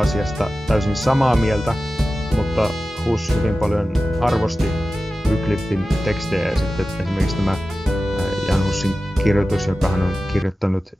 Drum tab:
HH |x-x-x-x-x-x-x-x-|x-x-x-x-x-x-x-x-|x-x-x-x-x-x-x-xx|x-x-x-x-x-x-x-x-|
SD |----------------|----o----o--o---|----o-------o---|----o-------o---|
FT |----------------|----------------|----------------|---------------o|
BD |o---o---o---o-o-|----o---o---o---|o---o---o---o---|o---o---o---o---|